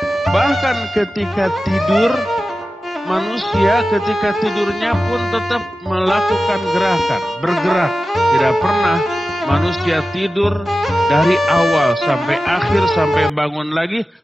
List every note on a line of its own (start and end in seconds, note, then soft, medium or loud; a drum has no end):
0.00 0.27 D5 medium
0.00 tabla ke medium
0.15 tabla te medium
0.26 0.96 F5 medium
0.26 tabla na medium
0.26 tabla ge medium
0.74 tabla te medium
0.86 tabla te medium
0.97 tabla ke medium
1.08 tabla te medium
1.20 1.34 F4 medium
1.20 tabla tin medium
1.20 tabla ge medium
1.33 1.47 G#4 medium
1.45 1.58 A#4 medium
1.57 1.68 C#5 medium
1.66 1.82 D5 medium
1.66 tabla tin medium
1.66 tabla ge medium
1.81 1.94 D#5 medium
1.90 2.05 F5 medium
1.90 tabla na medium
2.02 2.16 D#5 medium
2.02 tabla ke medium
2.14 2.26 D5 medium
2.14 tabla te medium
2.27 2.40 A#4 medium
2.27 tabla te medium
2.38 2.51 G#4 medium
2.38 tabla ke medium
2.49 2.61 F4 medium
2.49 tabla te medium
2.61 tabla na medium
2.84 2.97 F4 medium
2.96 3.09 D4 medium
3.07 3.43 F4 medium
3.07 tabla na medium
3.42 3.55 G#4 medium
3.53 3.79 A#4 loud
3.53 tabla tin medium
3.53 tabla ge medium
3.78 3.99 A4 medium
4.00 4.37 G#4 medium
4.00 tabla te medium
4.11 tabla te medium
4.23 tabla ke medium
4.34 4.48 A4 medium
4.34 tabla te medium
4.46 4.84 F4 medium
4.46 tabla te medium
4.58 tabla te medium
4.69 tabla ke medium
4.81 4.96 D#4 medium
4.81 tabla te medium
4.93 5.63 F4 medium
4.93 tabla na loud
4.93 tabla ge medium
5.39 tabla te medium
5.50 tabla te medium
5.61 tabla ke medium
5.73 tabla te medium
5.86 tabla tin medium
5.86 tabla ge medium
6.07 6.32 G#4 loud
6.07 tabla na medium
6.30 6.64 A#4 loud
6.30 tabla tin medium
6.30 tabla ge medium
6.54 tabla na medium
6.64 7.30 A#4 loud
6.76 tabla te medium
6.88 tabla te medium
6.99 tabla ke medium
7.11 tabla te medium
7.22 tabla na medium
7.47 7.59 F4 medium
7.58 7.71 D4 medium
7.68 8.06 F4 medium
7.68 tabla na medium
8.04 8.17 G#4 loud
8.15 8.41 A#4 loud
8.15 tabla tin medium
8.15 tabla ge medium
8.38 8.61 A4 medium
8.38 tabla na medium
8.49 tabla ke medium
8.61 8.99 G#4 loud
8.61 tabla na medium
8.61 tabla ge medium
8.84 tabla ge medium
8.97 9.07 A4 medium
9.07 9.44 F4 medium
9.07 tabla te medium
9.18 tabla te medium
9.29 tabla ke medium
9.40 9.57 D#4 medium
9.40 tabla te medium
9.51 tabla na loud
9.51 tabla ge loud
9.56 10.22 F4 medium
9.97 tabla na medium
10.43 tabla tin medium
10.43 tabla ge medium
10.66 10.86 G#4 medium
10.85 10.91 C#5 medium
10.85 tabla tin medium
10.85 tabla ge medium
10.90 11.25 A#4 loud
11.23 11.91 D5 loud
11.34 tabla te medium
11.45 tabla te medium
11.57 tabla ke medium
11.68 tabla te medium
11.80 tabla te medium
12.01 12.13 F4 medium
12.01 tabla te medium
12.11 12.24 D4 medium
12.23 12.58 F4 medium
12.23 tabla te medium
12.36 tabla te medium
12.47 tabla ke medium
12.57 12.69 G#4 medium
12.57 tabla te medium
12.67 12.92 A#4 loud
12.67 tabla tin medium
12.67 tabla ge medium
12.90 13.15 A4 medium
12.90 tabla na medium
13.13 13.30 G#4 loud
13.13 tabla na medium
13.13 tabla ge medium